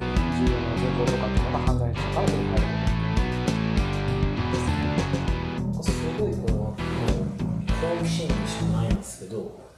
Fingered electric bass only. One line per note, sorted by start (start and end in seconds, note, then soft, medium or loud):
0.00 0.15 B1 medium
0.17 0.44 E2 medium
0.47 0.74 E1 medium
0.76 1.04 F#1 medium
1.08 1.35 C2 medium
1.37 1.65 E1 medium
1.67 1.95 E1 medium
1.98 2.53 G1 medium
2.57 3.13 A1 medium
3.17 3.45 B1 medium
3.48 3.75 A1 medium
3.78 4.34 G1 medium
4.38 4.66 E1 medium
4.68 4.96 D2 medium
4.99 5.26 F#1 medium
5.28 5.46 E1 medium
5.58 5.77 E1 medium
5.88 6.07 E1 medium
6.19 6.37 E1 medium
6.49 6.67 E1 medium
6.79 6.97 E1 medium
7.09 7.27 D2 medium
7.40 7.58 A1 medium
7.69 7.88 A1 medium
8.00 8.18 A1 medium
8.30 8.49 A1 medium
8.60 8.79 A1 medium
8.91 8.96 A1 medium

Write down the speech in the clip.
重要な情報とかっていうのが犯罪者から手に入ることもできるですね。なんかすごいこれはもう好奇心でしかないんですけど、